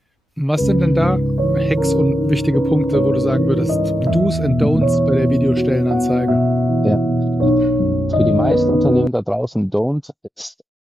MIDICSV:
0, 0, Header, 1, 2, 480
1, 0, Start_track
1, 0, Tempo, 783290
1, 366, Time_signature, 9, 3, 24, 8
1, 1326, Tempo, 761421
1, 2766, Tempo, 741656
1, 5759, End_track
2, 0, Start_track
2, 0, Title_t, "Grand piano"
2, 0, Program_c, 0, 0
2, 351, Note_on_c, 0, 71, 42
2, 367, Note_on_c, 0, 37, 27
2, 471, Control_c, 0, 64, 127
2, 611, Note_on_c, 0, 44, 23
2, 843, Note_off_c, 0, 71, 0
2, 846, Note_on_c, 0, 73, 42
2, 858, Note_on_c, 0, 52, 23
2, 997, Note_off_c, 0, 44, 0
2, 1087, Note_on_c, 0, 70, 47
2, 1088, Note_off_c, 0, 73, 0
2, 1100, Note_on_c, 0, 61, 24
2, 1236, Note_off_c, 0, 52, 0
2, 1337, Note_on_c, 0, 63, 22
2, 1474, Note_off_c, 0, 61, 0
2, 1560, Note_on_c, 0, 71, 38
2, 1562, Note_off_c, 0, 70, 0
2, 1574, Note_on_c, 0, 61, 25
2, 1713, Note_off_c, 0, 63, 0
2, 1801, Note_off_c, 0, 71, 0
2, 1809, Note_on_c, 0, 73, 43
2, 1819, Note_on_c, 0, 44, 22
2, 1954, Note_off_c, 0, 61, 0
2, 2063, Note_on_c, 0, 52, 24
2, 2200, Note_off_c, 0, 44, 0
2, 2289, Note_on_c, 0, 75, 48
2, 2291, Note_off_c, 0, 73, 0
2, 2302, Note_on_c, 0, 44, 24
2, 2441, Note_off_c, 0, 52, 0
2, 2504, Note_off_c, 0, 37, 0
2, 2526, Note_on_c, 0, 76, 43
2, 2529, Note_off_c, 0, 75, 0
2, 2535, Note_off_c, 0, 44, 0
2, 2538, Note_on_c, 0, 40, 25
2, 2539, Control_c, 0, 64, 0
2, 2663, Control_c, 0, 64, 127
2, 2774, Note_on_c, 0, 47, 24
2, 3002, Note_on_c, 0, 73, 50
2, 3004, Note_off_c, 0, 76, 0
2, 3018, Note_on_c, 0, 52, 22
2, 3152, Note_off_c, 0, 47, 0
2, 3255, Note_on_c, 0, 59, 27
2, 3391, Note_off_c, 0, 52, 0
2, 3491, Note_on_c, 0, 66, 25
2, 3629, Note_off_c, 0, 59, 0
2, 3711, Note_on_c, 0, 78, 50
2, 3718, Note_off_c, 0, 73, 0
2, 3720, Note_on_c, 0, 59, 28
2, 3872, Note_off_c, 0, 66, 0
2, 3953, Note_on_c, 0, 76, 52
2, 3960, Note_off_c, 0, 78, 0
2, 3967, Note_on_c, 0, 47, 25
2, 4113, Note_off_c, 0, 59, 0
2, 4209, Note_on_c, 0, 52, 28
2, 4358, Note_off_c, 0, 47, 0
2, 4450, Note_on_c, 0, 47, 28
2, 4597, Note_off_c, 0, 52, 0
2, 4674, Note_off_c, 0, 40, 0
2, 4677, Note_on_c, 0, 73, 45
2, 4688, Note_on_c, 0, 35, 30
2, 4689, Note_off_c, 0, 76, 0
2, 4693, Note_off_c, 0, 47, 0
2, 4704, Control_c, 0, 64, 0
2, 4789, Control_c, 0, 64, 127
2, 4929, Note_on_c, 0, 42, 26
2, 5150, Note_on_c, 0, 75, 54
2, 5162, Note_off_c, 0, 73, 0
2, 5166, Note_on_c, 0, 51, 28
2, 5309, Note_off_c, 0, 42, 0
2, 5387, Note_on_c, 0, 71, 56
2, 5395, Note_off_c, 0, 75, 0
2, 5404, Note_on_c, 0, 59, 31
2, 5545, Note_off_c, 0, 51, 0
2, 5642, Note_on_c, 0, 66, 25
2, 5759, Note_off_c, 0, 35, 0
2, 5759, Note_off_c, 0, 59, 0
2, 5759, Note_off_c, 0, 66, 0
2, 5759, Note_off_c, 0, 71, 0
2, 5759, End_track
0, 0, End_of_file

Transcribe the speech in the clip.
Was sind denn da Hacks und wichtige Punkte, wo du sagen würdest, Do's and Don'ts mhm. bei der Videostellenanzeige? Ja. Für die meisten Unternehmen da draußen Don't ist,